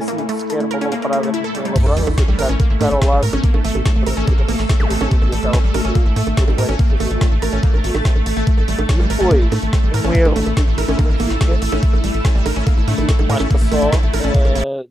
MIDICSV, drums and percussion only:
0, 0, Header, 1, 2, 480
1, 0, Start_track
1, 0, Tempo, 419580
1, 90, Time_signature, 4, 2, 24, 8
1, 16747, End_track
2, 0, Start_track
2, 0, Title_t, "Drums"
2, 90, Note_on_c, 9, 42, 81
2, 205, Note_off_c, 9, 42, 0
2, 210, Note_on_c, 9, 42, 38
2, 325, Note_off_c, 9, 42, 0
2, 330, Note_on_c, 9, 42, 79
2, 445, Note_off_c, 9, 42, 0
2, 450, Note_on_c, 9, 42, 54
2, 565, Note_off_c, 9, 42, 0
2, 570, Note_on_c, 9, 42, 80
2, 684, Note_off_c, 9, 42, 0
2, 690, Note_on_c, 9, 42, 38
2, 805, Note_off_c, 9, 42, 0
2, 810, Note_on_c, 9, 42, 81
2, 925, Note_off_c, 9, 42, 0
2, 930, Note_on_c, 9, 42, 52
2, 1045, Note_off_c, 9, 42, 0
2, 1050, Note_on_c, 9, 42, 85
2, 1164, Note_off_c, 9, 42, 0
2, 1170, Note_on_c, 9, 42, 37
2, 1285, Note_off_c, 9, 42, 0
2, 1290, Note_on_c, 9, 42, 82
2, 1405, Note_off_c, 9, 42, 0
2, 1410, Note_on_c, 9, 42, 51
2, 1525, Note_off_c, 9, 42, 0
2, 1530, Note_on_c, 9, 42, 82
2, 1645, Note_off_c, 9, 42, 0
2, 1651, Note_on_c, 9, 42, 37
2, 1765, Note_off_c, 9, 42, 0
2, 1771, Note_on_c, 9, 42, 81
2, 1885, Note_off_c, 9, 42, 0
2, 1891, Note_on_c, 9, 42, 55
2, 2005, Note_off_c, 9, 42, 0
2, 2011, Note_on_c, 9, 36, 121
2, 2011, Note_on_c, 9, 42, 78
2, 2011, Note_on_c, 9, 49, 103
2, 2125, Note_off_c, 9, 36, 0
2, 2125, Note_off_c, 9, 42, 0
2, 2125, Note_off_c, 9, 49, 0
2, 2131, Note_on_c, 9, 60, 41
2, 2245, Note_off_c, 9, 60, 0
2, 2251, Note_on_c, 9, 46, 102
2, 2365, Note_off_c, 9, 46, 0
2, 2371, Note_on_c, 9, 42, 55
2, 2371, Note_on_c, 9, 60, 82
2, 2485, Note_off_c, 9, 42, 0
2, 2485, Note_off_c, 9, 60, 0
2, 2490, Note_on_c, 9, 38, 124
2, 2490, Note_on_c, 9, 42, 84
2, 2491, Note_on_c, 9, 36, 125
2, 2605, Note_off_c, 9, 36, 0
2, 2605, Note_off_c, 9, 38, 0
2, 2605, Note_off_c, 9, 42, 0
2, 2611, Note_on_c, 9, 60, 42
2, 2725, Note_off_c, 9, 60, 0
2, 2731, Note_on_c, 9, 46, 111
2, 2845, Note_off_c, 9, 46, 0
2, 2851, Note_on_c, 9, 42, 56
2, 2965, Note_off_c, 9, 42, 0
2, 2971, Note_on_c, 9, 36, 120
2, 2971, Note_on_c, 9, 42, 85
2, 2971, Note_on_c, 9, 60, 41
2, 3085, Note_off_c, 9, 36, 0
2, 3085, Note_off_c, 9, 42, 0
2, 3085, Note_off_c, 9, 60, 0
2, 3211, Note_on_c, 9, 46, 106
2, 3211, Note_on_c, 9, 60, 78
2, 3325, Note_off_c, 9, 46, 0
2, 3325, Note_off_c, 9, 60, 0
2, 3331, Note_on_c, 9, 42, 57
2, 3445, Note_off_c, 9, 42, 0
2, 3451, Note_on_c, 9, 36, 119
2, 3451, Note_on_c, 9, 38, 126
2, 3451, Note_on_c, 9, 42, 84
2, 3451, Note_on_c, 9, 60, 41
2, 3565, Note_off_c, 9, 36, 0
2, 3565, Note_off_c, 9, 38, 0
2, 3565, Note_off_c, 9, 42, 0
2, 3565, Note_off_c, 9, 60, 0
2, 3690, Note_on_c, 9, 46, 108
2, 3805, Note_off_c, 9, 46, 0
2, 3811, Note_on_c, 9, 42, 58
2, 3811, Note_on_c, 9, 60, 41
2, 3925, Note_off_c, 9, 42, 0
2, 3925, Note_off_c, 9, 60, 0
2, 3931, Note_on_c, 9, 36, 127
2, 3931, Note_on_c, 9, 42, 79
2, 4045, Note_off_c, 9, 36, 0
2, 4045, Note_off_c, 9, 42, 0
2, 4050, Note_on_c, 9, 60, 79
2, 4165, Note_off_c, 9, 60, 0
2, 4170, Note_on_c, 9, 46, 110
2, 4285, Note_off_c, 9, 46, 0
2, 4291, Note_on_c, 9, 42, 52
2, 4291, Note_on_c, 9, 60, 38
2, 4405, Note_off_c, 9, 42, 0
2, 4405, Note_off_c, 9, 60, 0
2, 4410, Note_on_c, 9, 38, 125
2, 4410, Note_on_c, 9, 42, 83
2, 4411, Note_on_c, 9, 36, 125
2, 4525, Note_off_c, 9, 36, 0
2, 4525, Note_off_c, 9, 38, 0
2, 4525, Note_off_c, 9, 42, 0
2, 4651, Note_on_c, 9, 46, 113
2, 4651, Note_on_c, 9, 60, 38
2, 4765, Note_off_c, 9, 46, 0
2, 4765, Note_off_c, 9, 60, 0
2, 4771, Note_on_c, 9, 42, 55
2, 4885, Note_off_c, 9, 42, 0
2, 4891, Note_on_c, 9, 36, 127
2, 4891, Note_on_c, 9, 42, 83
2, 4891, Note_on_c, 9, 60, 80
2, 5005, Note_off_c, 9, 36, 0
2, 5005, Note_off_c, 9, 42, 0
2, 5005, Note_off_c, 9, 60, 0
2, 5131, Note_on_c, 9, 46, 108
2, 5131, Note_on_c, 9, 60, 38
2, 5245, Note_off_c, 9, 46, 0
2, 5245, Note_off_c, 9, 60, 0
2, 5251, Note_on_c, 9, 38, 39
2, 5251, Note_on_c, 9, 42, 52
2, 5365, Note_off_c, 9, 38, 0
2, 5365, Note_off_c, 9, 42, 0
2, 5371, Note_on_c, 9, 36, 125
2, 5371, Note_on_c, 9, 38, 125
2, 5371, Note_on_c, 9, 42, 78
2, 5485, Note_off_c, 9, 36, 0
2, 5485, Note_off_c, 9, 38, 0
2, 5485, Note_off_c, 9, 42, 0
2, 5491, Note_on_c, 9, 60, 39
2, 5605, Note_off_c, 9, 60, 0
2, 5611, Note_on_c, 9, 46, 114
2, 5725, Note_off_c, 9, 46, 0
2, 5731, Note_on_c, 9, 42, 54
2, 5731, Note_on_c, 9, 60, 78
2, 5845, Note_off_c, 9, 42, 0
2, 5845, Note_off_c, 9, 60, 0
2, 5851, Note_on_c, 9, 36, 127
2, 5851, Note_on_c, 9, 42, 74
2, 5965, Note_off_c, 9, 36, 0
2, 5965, Note_off_c, 9, 42, 0
2, 5971, Note_on_c, 9, 60, 38
2, 6085, Note_off_c, 9, 60, 0
2, 6091, Note_on_c, 9, 46, 108
2, 6205, Note_off_c, 9, 46, 0
2, 6211, Note_on_c, 9, 42, 51
2, 6325, Note_off_c, 9, 42, 0
2, 6331, Note_on_c, 9, 36, 126
2, 6331, Note_on_c, 9, 38, 126
2, 6331, Note_on_c, 9, 42, 78
2, 6331, Note_on_c, 9, 60, 38
2, 6445, Note_off_c, 9, 36, 0
2, 6445, Note_off_c, 9, 38, 0
2, 6445, Note_off_c, 9, 42, 0
2, 6445, Note_off_c, 9, 60, 0
2, 6571, Note_on_c, 9, 46, 112
2, 6571, Note_on_c, 9, 60, 75
2, 6685, Note_off_c, 9, 46, 0
2, 6685, Note_off_c, 9, 60, 0
2, 6691, Note_on_c, 9, 42, 52
2, 6805, Note_off_c, 9, 42, 0
2, 6811, Note_on_c, 9, 36, 127
2, 6811, Note_on_c, 9, 42, 78
2, 6811, Note_on_c, 9, 60, 39
2, 6925, Note_off_c, 9, 36, 0
2, 6925, Note_off_c, 9, 42, 0
2, 6925, Note_off_c, 9, 60, 0
2, 7051, Note_on_c, 9, 46, 110
2, 7165, Note_off_c, 9, 46, 0
2, 7171, Note_on_c, 9, 42, 50
2, 7171, Note_on_c, 9, 60, 36
2, 7285, Note_off_c, 9, 42, 0
2, 7285, Note_off_c, 9, 60, 0
2, 7291, Note_on_c, 9, 36, 124
2, 7291, Note_on_c, 9, 38, 125
2, 7291, Note_on_c, 9, 42, 79
2, 7405, Note_off_c, 9, 36, 0
2, 7405, Note_off_c, 9, 38, 0
2, 7405, Note_off_c, 9, 42, 0
2, 7411, Note_on_c, 9, 60, 77
2, 7525, Note_off_c, 9, 60, 0
2, 7531, Note_on_c, 9, 46, 116
2, 7645, Note_off_c, 9, 46, 0
2, 7651, Note_on_c, 9, 42, 52
2, 7651, Note_on_c, 9, 60, 37
2, 7765, Note_off_c, 9, 42, 0
2, 7765, Note_off_c, 9, 60, 0
2, 7771, Note_on_c, 9, 36, 127
2, 7771, Note_on_c, 9, 42, 75
2, 7885, Note_off_c, 9, 36, 0
2, 7885, Note_off_c, 9, 42, 0
2, 8011, Note_on_c, 9, 46, 110
2, 8011, Note_on_c, 9, 60, 38
2, 8125, Note_off_c, 9, 46, 0
2, 8125, Note_off_c, 9, 60, 0
2, 8131, Note_on_c, 9, 42, 51
2, 8245, Note_off_c, 9, 42, 0
2, 8251, Note_on_c, 9, 36, 127
2, 8251, Note_on_c, 9, 38, 117
2, 8251, Note_on_c, 9, 42, 75
2, 8251, Note_on_c, 9, 60, 75
2, 8365, Note_off_c, 9, 36, 0
2, 8365, Note_off_c, 9, 38, 0
2, 8365, Note_off_c, 9, 42, 0
2, 8365, Note_off_c, 9, 60, 0
2, 8491, Note_on_c, 9, 46, 112
2, 8491, Note_on_c, 9, 60, 39
2, 8605, Note_off_c, 9, 46, 0
2, 8605, Note_off_c, 9, 60, 0
2, 8611, Note_on_c, 9, 42, 51
2, 8725, Note_off_c, 9, 42, 0
2, 8731, Note_on_c, 9, 36, 126
2, 8731, Note_on_c, 9, 42, 75
2, 8845, Note_off_c, 9, 36, 0
2, 8845, Note_off_c, 9, 42, 0
2, 8851, Note_on_c, 9, 60, 40
2, 8965, Note_off_c, 9, 60, 0
2, 8971, Note_on_c, 9, 46, 109
2, 9085, Note_off_c, 9, 46, 0
2, 9091, Note_on_c, 9, 38, 35
2, 9091, Note_on_c, 9, 42, 50
2, 9091, Note_on_c, 9, 60, 75
2, 9205, Note_off_c, 9, 38, 0
2, 9205, Note_off_c, 9, 42, 0
2, 9205, Note_off_c, 9, 60, 0
2, 9211, Note_on_c, 9, 36, 124
2, 9211, Note_on_c, 9, 38, 117
2, 9211, Note_on_c, 9, 42, 75
2, 9325, Note_off_c, 9, 36, 0
2, 9325, Note_off_c, 9, 38, 0
2, 9325, Note_off_c, 9, 42, 0
2, 9331, Note_on_c, 9, 60, 39
2, 9445, Note_off_c, 9, 60, 0
2, 9451, Note_on_c, 9, 46, 110
2, 9565, Note_off_c, 9, 46, 0
2, 9571, Note_on_c, 9, 42, 50
2, 9685, Note_off_c, 9, 42, 0
2, 9691, Note_on_c, 9, 36, 124
2, 9691, Note_on_c, 9, 42, 76
2, 9805, Note_off_c, 9, 36, 0
2, 9805, Note_off_c, 9, 42, 0
2, 9811, Note_on_c, 9, 60, 41
2, 9925, Note_off_c, 9, 60, 0
2, 9931, Note_on_c, 9, 46, 110
2, 10045, Note_off_c, 9, 46, 0
2, 10051, Note_on_c, 9, 42, 53
2, 10051, Note_on_c, 9, 60, 80
2, 10165, Note_off_c, 9, 42, 0
2, 10165, Note_off_c, 9, 60, 0
2, 10171, Note_on_c, 9, 36, 121
2, 10171, Note_on_c, 9, 38, 119
2, 10171, Note_on_c, 9, 42, 77
2, 10285, Note_off_c, 9, 36, 0
2, 10285, Note_off_c, 9, 38, 0
2, 10285, Note_off_c, 9, 42, 0
2, 10291, Note_on_c, 9, 60, 40
2, 10405, Note_off_c, 9, 60, 0
2, 10411, Note_on_c, 9, 46, 112
2, 10525, Note_off_c, 9, 46, 0
2, 10531, Note_on_c, 9, 42, 51
2, 10645, Note_off_c, 9, 42, 0
2, 10651, Note_on_c, 9, 36, 123
2, 10651, Note_on_c, 9, 42, 76
2, 10651, Note_on_c, 9, 60, 41
2, 10765, Note_off_c, 9, 36, 0
2, 10765, Note_off_c, 9, 42, 0
2, 10765, Note_off_c, 9, 60, 0
2, 10891, Note_on_c, 9, 46, 105
2, 10891, Note_on_c, 9, 60, 80
2, 11005, Note_off_c, 9, 46, 0
2, 11005, Note_off_c, 9, 60, 0
2, 11011, Note_on_c, 9, 42, 49
2, 11125, Note_off_c, 9, 42, 0
2, 11131, Note_on_c, 9, 36, 120
2, 11131, Note_on_c, 9, 38, 110
2, 11131, Note_on_c, 9, 42, 78
2, 11131, Note_on_c, 9, 60, 40
2, 11245, Note_off_c, 9, 36, 0
2, 11245, Note_off_c, 9, 38, 0
2, 11245, Note_off_c, 9, 42, 0
2, 11245, Note_off_c, 9, 60, 0
2, 11371, Note_on_c, 9, 46, 109
2, 11485, Note_off_c, 9, 46, 0
2, 11491, Note_on_c, 9, 42, 53
2, 11491, Note_on_c, 9, 60, 40
2, 11605, Note_off_c, 9, 42, 0
2, 11605, Note_off_c, 9, 60, 0
2, 11611, Note_on_c, 9, 36, 121
2, 11611, Note_on_c, 9, 42, 77
2, 11725, Note_off_c, 9, 36, 0
2, 11725, Note_off_c, 9, 42, 0
2, 11730, Note_on_c, 9, 60, 85
2, 11845, Note_off_c, 9, 60, 0
2, 11851, Note_on_c, 9, 46, 102
2, 11965, Note_off_c, 9, 46, 0
2, 11971, Note_on_c, 9, 42, 55
2, 11971, Note_on_c, 9, 60, 42
2, 12085, Note_off_c, 9, 42, 0
2, 12085, Note_off_c, 9, 60, 0
2, 12091, Note_on_c, 9, 36, 118
2, 12091, Note_on_c, 9, 38, 116
2, 12091, Note_on_c, 9, 42, 80
2, 12205, Note_off_c, 9, 36, 0
2, 12205, Note_off_c, 9, 38, 0
2, 12205, Note_off_c, 9, 42, 0
2, 12331, Note_on_c, 9, 46, 104
2, 12331, Note_on_c, 9, 60, 44
2, 12445, Note_off_c, 9, 46, 0
2, 12445, Note_off_c, 9, 60, 0
2, 12451, Note_on_c, 9, 42, 52
2, 12565, Note_off_c, 9, 42, 0
2, 12571, Note_on_c, 9, 36, 118
2, 12571, Note_on_c, 9, 42, 79
2, 12571, Note_on_c, 9, 60, 84
2, 12685, Note_off_c, 9, 36, 0
2, 12685, Note_off_c, 9, 42, 0
2, 12685, Note_off_c, 9, 60, 0
2, 12811, Note_on_c, 9, 46, 100
2, 12811, Note_on_c, 9, 60, 41
2, 12925, Note_off_c, 9, 46, 0
2, 12925, Note_off_c, 9, 60, 0
2, 12931, Note_on_c, 9, 38, 36
2, 12931, Note_on_c, 9, 42, 53
2, 13045, Note_off_c, 9, 38, 0
2, 13045, Note_off_c, 9, 42, 0
2, 13051, Note_on_c, 9, 36, 112
2, 13051, Note_on_c, 9, 38, 117
2, 13051, Note_on_c, 9, 42, 78
2, 13165, Note_off_c, 9, 36, 0
2, 13165, Note_off_c, 9, 38, 0
2, 13165, Note_off_c, 9, 42, 0
2, 13171, Note_on_c, 9, 60, 43
2, 13285, Note_off_c, 9, 60, 0
2, 13291, Note_on_c, 9, 46, 107
2, 13405, Note_off_c, 9, 46, 0
2, 13411, Note_on_c, 9, 42, 54
2, 13411, Note_on_c, 9, 60, 84
2, 13526, Note_off_c, 9, 42, 0
2, 13526, Note_off_c, 9, 60, 0
2, 13531, Note_on_c, 9, 36, 119
2, 13531, Note_on_c, 9, 42, 78
2, 13645, Note_off_c, 9, 36, 0
2, 13646, Note_off_c, 9, 42, 0
2, 13651, Note_on_c, 9, 60, 42
2, 13765, Note_off_c, 9, 60, 0
2, 13771, Note_on_c, 9, 46, 103
2, 13886, Note_off_c, 9, 46, 0
2, 13891, Note_on_c, 9, 42, 55
2, 14006, Note_off_c, 9, 42, 0
2, 14011, Note_on_c, 9, 36, 117
2, 14011, Note_on_c, 9, 38, 117
2, 14011, Note_on_c, 9, 42, 83
2, 14011, Note_on_c, 9, 60, 41
2, 14125, Note_off_c, 9, 36, 0
2, 14125, Note_off_c, 9, 38, 0
2, 14125, Note_off_c, 9, 42, 0
2, 14125, Note_off_c, 9, 60, 0
2, 14251, Note_on_c, 9, 46, 102
2, 14251, Note_on_c, 9, 60, 88
2, 14365, Note_off_c, 9, 46, 0
2, 14365, Note_off_c, 9, 60, 0
2, 14371, Note_on_c, 9, 42, 55
2, 14485, Note_off_c, 9, 42, 0
2, 14491, Note_on_c, 9, 36, 116
2, 14491, Note_on_c, 9, 42, 83
2, 14491, Note_on_c, 9, 60, 43
2, 14605, Note_off_c, 9, 36, 0
2, 14605, Note_off_c, 9, 42, 0
2, 14605, Note_off_c, 9, 60, 0
2, 14731, Note_on_c, 9, 46, 100
2, 14845, Note_off_c, 9, 46, 0
2, 14851, Note_on_c, 9, 42, 55
2, 14851, Note_on_c, 9, 60, 40
2, 14965, Note_off_c, 9, 42, 0
2, 14965, Note_off_c, 9, 60, 0
2, 14971, Note_on_c, 9, 36, 114
2, 14971, Note_on_c, 9, 38, 115
2, 14971, Note_on_c, 9, 42, 84
2, 15085, Note_off_c, 9, 36, 0
2, 15085, Note_off_c, 9, 38, 0
2, 15085, Note_off_c, 9, 42, 0
2, 15091, Note_on_c, 9, 60, 84
2, 15205, Note_off_c, 9, 60, 0
2, 15211, Note_on_c, 9, 46, 103
2, 15325, Note_off_c, 9, 46, 0
2, 15331, Note_on_c, 9, 42, 56
2, 15331, Note_on_c, 9, 60, 43
2, 15445, Note_off_c, 9, 42, 0
2, 15445, Note_off_c, 9, 60, 0
2, 15451, Note_on_c, 9, 36, 119
2, 15451, Note_on_c, 9, 42, 85
2, 15565, Note_off_c, 9, 36, 0
2, 15565, Note_off_c, 9, 42, 0
2, 15571, Note_on_c, 9, 42, 39
2, 15685, Note_off_c, 9, 42, 0
2, 15691, Note_on_c, 9, 46, 105
2, 15691, Note_on_c, 9, 60, 41
2, 15805, Note_off_c, 9, 46, 0
2, 15805, Note_off_c, 9, 60, 0
2, 15811, Note_on_c, 9, 42, 57
2, 15925, Note_off_c, 9, 42, 0
2, 15931, Note_on_c, 9, 36, 116
2, 15931, Note_on_c, 9, 38, 123
2, 15931, Note_on_c, 9, 42, 86
2, 15931, Note_on_c, 9, 60, 84
2, 16045, Note_off_c, 9, 36, 0
2, 16045, Note_off_c, 9, 38, 0
2, 16045, Note_off_c, 9, 42, 0
2, 16045, Note_off_c, 9, 60, 0
2, 16051, Note_on_c, 9, 42, 40
2, 16165, Note_off_c, 9, 42, 0
2, 16171, Note_on_c, 9, 46, 108
2, 16171, Note_on_c, 9, 60, 43
2, 16285, Note_off_c, 9, 46, 0
2, 16285, Note_off_c, 9, 60, 0
2, 16291, Note_on_c, 9, 42, 56
2, 16405, Note_off_c, 9, 42, 0
2, 16411, Note_on_c, 9, 36, 123
2, 16411, Note_on_c, 9, 42, 86
2, 16525, Note_off_c, 9, 36, 0
2, 16525, Note_off_c, 9, 42, 0
2, 16531, Note_on_c, 9, 42, 40
2, 16531, Note_on_c, 9, 60, 42
2, 16645, Note_off_c, 9, 42, 0
2, 16645, Note_off_c, 9, 60, 0
2, 16651, Note_on_c, 9, 46, 103
2, 16747, Note_off_c, 9, 46, 0
2, 16747, End_track
0, 0, End_of_file